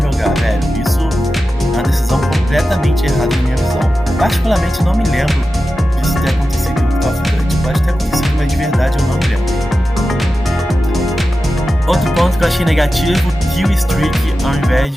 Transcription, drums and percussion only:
0.01 closed hi-hat
0.12 open hi-hat
0.26 closed hi-hat
0.37 kick, clap, closed hi-hat
0.51 closed hi-hat
0.62 open hi-hat
0.75 closed hi-hat
0.86 kick, closed hi-hat, cabasa
1.00 closed hi-hat, cabasa
1.11 open hi-hat, cabasa
1.24 closed hi-hat, cabasa
1.35 kick, clap, closed hi-hat, cabasa
1.49 closed hi-hat, cabasa
1.60 open hi-hat, cabasa
1.74 closed hi-hat, cabasa
1.85 kick, closed hi-hat, cabasa
1.98 closed hi-hat, cabasa
2.09 open hi-hat, cabasa
2.23 closed hi-hat, cabasa
2.34 kick, clap, closed hi-hat, cabasa
2.47 closed hi-hat, cabasa
2.59 open hi-hat, cabasa
2.72 cross-stick, closed hi-hat, cabasa
2.83 kick, closed hi-hat, cabasa
2.97 closed hi-hat, cabasa
3.08 open hi-hat, cabasa
3.21 closed hi-hat, cabasa
3.32 kick, clap, closed hi-hat, cabasa
3.46 closed hi-hat, cabasa
3.57 open hi-hat, cabasa
3.70 cross-stick, closed hi-hat, cabasa
3.82 kick, closed hi-hat, cabasa
3.95 closed hi-hat, cabasa
4.06 open hi-hat, cabasa
4.20 closed hi-hat, cabasa
4.31 kick, clap, closed hi-hat, cabasa
4.44 closed hi-hat, cabasa
4.56 open hi-hat, cabasa
4.69 closed hi-hat, cabasa
4.80 kick, closed hi-hat, cabasa
4.94 closed hi-hat, cabasa
5.05 open hi-hat, cabasa
5.18 closed hi-hat, cabasa
5.29 kick, clap, closed hi-hat, cabasa
5.43 closed hi-hat, cabasa
5.54 open hi-hat, cabasa
5.67 closed hi-hat, cabasa
5.79 kick, closed hi-hat, cabasa
5.92 closed hi-hat, cabasa
6.04 open hi-hat, cabasa
6.17 closed hi-hat, cabasa
6.28 kick, clap, closed hi-hat, cabasa
6.42 closed hi-hat, cabasa
6.53 open hi-hat, cabasa
6.66 cross-stick, closed hi-hat, cabasa
6.77 kick, closed hi-hat, cabasa
6.91 closed hi-hat, cabasa
7.02 open hi-hat, cabasa
7.15 closed hi-hat, cabasa
7.26 kick, clap, closed hi-hat, cabasa
7.40 closed hi-hat, cabasa
7.51 open hi-hat, cabasa
7.64 cross-stick, closed hi-hat, cabasa
7.75 kick, closed hi-hat, cabasa
7.89 closed hi-hat, cabasa
8.00 open hi-hat, cabasa, shaker
8.13 closed hi-hat, cabasa
8.24 kick, clap, closed hi-hat, cabasa
8.38 closed hi-hat, cabasa
8.49 open hi-hat, cabasa
8.63 closed hi-hat, cabasa
8.74 kick, closed hi-hat, cabasa
8.87 closed hi-hat, cabasa
8.98 open hi-hat, cabasa, shaker
9.12 closed hi-hat, cabasa, shaker
9.23 kick, clap, closed hi-hat, cabasa
9.36 closed hi-hat, cabasa
9.47 open hi-hat, cabasa
9.61 closed hi-hat, cabasa, shaker
9.72 kick, closed hi-hat, cabasa
9.85 closed hi-hat, cabasa
9.97 open hi-hat, cabasa
10.10 closed hi-hat, cabasa
10.21 kick, clap, closed hi-hat, cabasa
10.34 closed hi-hat, cabasa
10.46 open hi-hat, cabasa
10.59 cross-stick, closed hi-hat, cabasa, shaker
10.70 kick, closed hi-hat, cabasa
10.84 closed hi-hat, cabasa
10.95 open hi-hat, cabasa, shaker
11.08 closed hi-hat, cabasa
11.19 kick, clap, closed hi-hat, cabasa
11.33 closed hi-hat, cabasa
11.43 open hi-hat, cabasa, shaker
11.57 cross-stick, closed hi-hat, cabasa
11.69 kick, closed hi-hat, cabasa
11.82 closed hi-hat, cabasa, shaker
11.93 open hi-hat, cabasa, shaker
12.07 closed hi-hat, cabasa
12.18 kick, clap, closed hi-hat, cabasa
12.31 closed hi-hat, cabasa
12.42 open hi-hat, cabasa, shaker
12.56 closed hi-hat, cabasa
12.66 kick, closed hi-hat, cabasa, shaker
12.80 closed hi-hat, cabasa
12.91 open hi-hat, cabasa, shaker
13.05 closed hi-hat, cabasa
13.16 kick, clap, closed hi-hat, cabasa
13.30 closed hi-hat, cabasa
13.41 open hi-hat, cabasa, shaker
13.54 closed hi-hat, cabasa, shaker
13.65 kick, closed hi-hat, cabasa
13.78 closed hi-hat, cabasa, shaker
13.90 open hi-hat, cabasa, shaker
14.03 closed hi-hat, cabasa
14.14 kick, clap, closed hi-hat, cabasa
14.28 closed hi-hat, cabasa
14.39 open hi-hat, cabasa, shaker
14.53 cross-stick, closed hi-hat, cabasa
14.64 kick, closed hi-hat, cabasa
14.77 closed hi-hat, cabasa

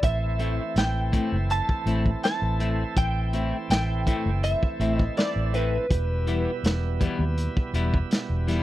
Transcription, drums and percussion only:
0.03 kick, closed hi-hat
0.39 closed hi-hat
0.76 snare, closed hi-hat
1.13 kick, closed hi-hat
1.50 closed hi-hat
1.69 kick
1.87 closed hi-hat
2.06 kick
2.23 snare, closed hi-hat
2.60 closed hi-hat
2.97 kick, closed hi-hat
3.33 closed hi-hat
3.70 snare, closed hi-hat
4.07 kick, closed hi-hat
4.43 closed hi-hat
4.63 kick
4.81 closed hi-hat
4.99 kick
5.17 snare, closed hi-hat
5.54 closed hi-hat
5.91 kick, closed hi-hat
6.27 closed hi-hat
6.64 snare, closed hi-hat
7.01 kick, closed hi-hat
7.38 closed hi-hat
7.57 kick
7.74 closed hi-hat
7.94 kick
8.11 snare, closed hi-hat
8.48 snare, closed hi-hat

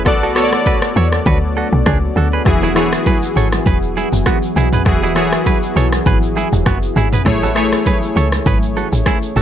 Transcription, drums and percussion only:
0.06 kick, cross-stick
0.36 cross-stick
0.53 cross-stick
0.66 kick
0.82 cross-stick
1.12 cross-stick
1.26 kick
1.86 kick, cross-stick
2.46 kick, cross-stick, low conga, shaker
2.62 low bongo, shaker
2.76 cross-stick, shaker
2.92 cross-stick, shaker
3.06 kick, high bongo, low conga, shaker
3.22 low bongo, shaker
3.37 shaker
3.52 cross-stick, high bongo, shaker
3.66 kick, low conga, shaker
3.82 shaker
3.97 high bongo, shaker
4.13 low bongo, shaker
4.26 kick, cross-stick, high bongo, shaker
4.42 shaker
4.56 low bongo, shaker
4.73 mid tom, shaker
4.86 kick, cross-stick, low conga, shaker
5.03 low bongo, shaker
5.16 cross-stick, shaker
5.32 cross-stick, shaker
5.46 kick, high bongo, low conga, shaker
5.62 low bongo, shaker
5.77 shaker
5.93 cross-stick, high bongo, shaker
6.06 kick, low conga, shaker
6.22 shaker
6.37 high bongo, shaker
6.53 low bongo, shaker
6.66 kick, cross-stick, high bongo, shaker
6.83 shaker
6.96 low bongo, shaker
7.13 mid tom, shaker
7.26 kick, cross-stick, low conga, shaker
7.42 low bongo, shaker
7.56 cross-stick, shaker
7.72 cross-stick, shaker
7.86 kick, high bongo, low conga, shaker
8.02 low bongo, shaker
8.17 shaker
8.32 cross-stick, high bongo, shaker
8.46 kick, low conga, shaker
8.62 shaker
8.77 high bongo, shaker
8.93 low bongo, shaker
9.06 kick, cross-stick, high bongo, shaker
9.22 shaker
9.36 low bongo, shaker

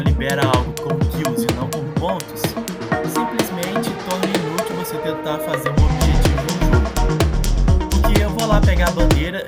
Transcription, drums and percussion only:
0.06 kick, closed hi-hat, low woodblock
0.30 closed hi-hat
0.42 snare, low woodblock
0.54 kick, snare, closed hi-hat
0.77 closed hi-hat
0.90 low conga, low woodblock
1.01 kick, closed hi-hat
1.14 snare, low conga
1.25 closed hi-hat, low woodblock
1.49 kick, snare, closed hi-hat
1.61 low conga
1.73 closed hi-hat, low woodblock
1.96 kick, closed hi-hat
2.09 low woodblock
2.20 closed hi-hat
2.44 kick, snare, closed hi-hat
2.56 closed hi-hat, low woodblock
2.68 snare, closed hi-hat
2.81 snare
2.92 kick, closed hi-hat, low woodblock
3.04 snare, low conga
3.15 closed hi-hat
3.39 kick, snare, closed hi-hat, low woodblock
3.52 closed hi-hat
3.63 snare, closed hi-hat
3.76 closed hi-hat, low conga, low woodblock
3.87 kick, snare, closed hi-hat
3.99 snare
4.10 snare, closed hi-hat
4.23 snare, low woodblock
4.35 kick, snare, closed hi-hat
4.58 closed hi-hat, low woodblock
4.71 low conga
5.54 cross-stick
5.66 cross-stick
5.78 kick, closed hi-hat, shekere
5.90 shekere
6.01 closed hi-hat, low woodblock, shekere
6.14 shekere
6.25 kick, snare, closed hi-hat, shekere
6.37 closed hi-hat, low woodblock, shekere
6.48 snare, closed hi-hat, shekere
6.61 snare, low conga, shekere
6.73 kick, closed hi-hat, shekere
6.85 snare, low woodblock, shekere
6.96 closed hi-hat, shekere
7.10 shekere
7.20 kick, snare, closed hi-hat, low woodblock, shekere
7.33 closed hi-hat, shekere
7.44 closed hi-hat, shekere
7.57 shekere
7.68 kick, closed hi-hat, low woodblock, shekere
7.81 shekere
7.91 closed hi-hat, shekere
8.04 low woodblock, shekere
8.14 kick, snare, closed hi-hat, shekere
8.28 shekere
8.39 closed hi-hat, shekere
8.52 low conga, low woodblock, shekere
8.63 kick, closed hi-hat, shekere
8.76 snare, shekere
8.86 closed hi-hat, low woodblock, shekere
8.99 shekere
9.10 kick, snare, closed hi-hat, shekere
9.23 shekere

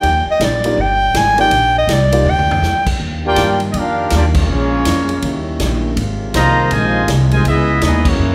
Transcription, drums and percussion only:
0.03 ride
0.41 snare, hi-hat pedal, ride
0.64 ride
1.14 snare, hi-hat pedal, ride
1.38 ride
1.51 ride
1.89 snare, hi-hat pedal, ride
2.12 ride
2.26 floor tom
2.39 floor tom
2.51 floor tom
2.63 snare, hi-hat pedal
2.86 kick, crash
3.36 snare, hi-hat pedal, ride
3.60 ride
3.74 ride
4.10 snare, hi-hat pedal, ride
4.34 kick, crash
4.85 snare, hi-hat pedal, ride
5.09 ride
5.22 ride
5.60 snare, hi-hat pedal, ride
5.97 ride
6.34 snare, hi-hat pedal, ride
6.71 ride
7.08 snare, hi-hat pedal, ride
7.31 ride
7.45 ride
7.81 snare, hi-hat pedal, ride
8.05 kick, crash

